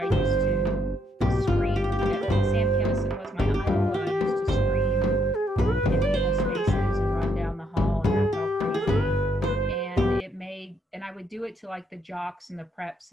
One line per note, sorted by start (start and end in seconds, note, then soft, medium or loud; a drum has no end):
0.00 0.61 F4 medium
0.00 0.13 G4 medium
0.00 1.20 G4 soft
0.10 0.94 G1 medium
0.10 0.93 C5 medium
0.10 1.17 C5 medium
0.10 darbuka dum medium
0.10 frame drum medium
0.65 darbuka tek medium
0.65 frame drum medium
0.79 darbuka ka soft
0.93 darbuka ka soft
1.20 1.42 B1 medium
1.20 1.49 G4 medium
1.20 1.75 G4 medium
1.20 darbuka dum medium
1.20 frame drum medium
1.47 2.10 G1 medium
1.47 1.78 F4 medium
1.47 2.82 F4 medium
1.47 frame drum medium
1.47 darbuka dum medium
1.76 1.84 G4 medium
1.76 2.23 G4 medium
1.84 1.92 G4 soft
1.89 1.98 G4 medium
1.89 darbuka ka soft
1.99 2.05 G4 soft
1.99 darbuka tek medium
2.03 2.13 G4 medium
2.03 frame drum medium
2.13 3.39 G4 soft
2.13 darbuka ka soft
2.22 2.38 B4 medium
2.22 2.30 D5 medium
2.28 3.13 G1 loud
2.28 3.12 C5 medium
2.28 3.37 C5 medium
2.28 darbuka dum medium
2.28 frame drum medium
2.84 darbuka tek soft
2.84 frame drum medium
2.97 darbuka ka medium
3.11 darbuka tek medium
3.25 darbuka ka medium
3.39 3.60 G1 medium
3.39 3.54 G4 medium
3.39 3.47 G4 medium
3.39 darbuka dum medium
3.39 frame drum medium
3.45 3.56 G#4 medium
3.54 3.94 G4 medium
3.54 3.69 G4 medium
3.66 3.88 G2 medium
3.66 3.97 F4 medium
3.66 darbuka dum medium
3.66 frame drum medium
3.80 darbuka ka soft
3.94 4.06 G4 medium
3.94 4.03 G4 medium
4.02 4.12 F4 medium
4.07 5.32 G4 medium
4.07 4.53 G4 medium
4.21 frame drum medium
4.34 darbuka ka soft
4.47 5.31 G1 medium
4.47 5.65 C5 medium
4.47 darbuka dum medium
4.47 frame drum medium
4.51 5.36 C5 medium
5.02 darbuka tek medium
5.02 frame drum medium
5.16 darbuka ka soft
5.29 darbuka ka soft
5.35 5.49 G#4 medium
5.47 5.64 G4 medium
5.56 5.79 B1 medium
5.56 6.20 B4 medium
5.56 darbuka dum medium
5.56 frame drum medium
5.62 5.88 B4 medium
5.83 6.48 G1 medium
5.83 darbuka dum medium
5.83 frame drum medium
5.89 6.05 C5 medium
5.97 darbuka ka soft
6.02 7.00 D5 medium
6.02 6.17 D5 medium
6.14 7.19 C5 medium
6.14 6.46 C5 medium
6.38 darbuka tek medium
6.38 frame drum medium
6.45 6.59 B4 medium
6.55 6.74 G#4 medium
6.55 6.69 G#4 medium
6.67 7.51 G1 loud
6.67 7.94 G4 medium
6.67 7.48 G4 medium
6.67 darbuka dum medium
6.67 frame drum medium
7.22 darbuka tek medium
7.22 frame drum medium
7.36 darbuka ka soft
7.50 darbuka ka soft
7.77 7.98 G1 medium
7.77 darbuka dum medium
7.77 frame drum medium
8.04 8.25 G2 medium
8.04 8.35 G#4 medium
8.04 8.39 G#4 medium
8.04 frame drum medium
8.04 darbuka dum medium
8.19 darbuka ka soft
8.33 8.80 G4 medium
8.33 8.87 G4 medium
8.60 darbuka tek medium
8.60 frame drum medium
8.74 9.95 G#4 medium
8.86 9.70 G1 medium
8.86 9.40 B4 medium
8.86 9.50 B4 medium
8.86 darbuka dum medium
8.86 frame drum medium
9.41 9.50 C5 medium
9.41 10.20 C5 medium
9.41 darbuka tek medium
9.41 frame drum medium
9.48 9.56 B4 medium
9.54 9.82 C5 medium
9.54 darbuka ka soft
9.69 darbuka ka soft
9.96 10.18 B1 medium
9.96 10.20 G4 medium
9.96 darbuka dum medium
9.96 frame drum medium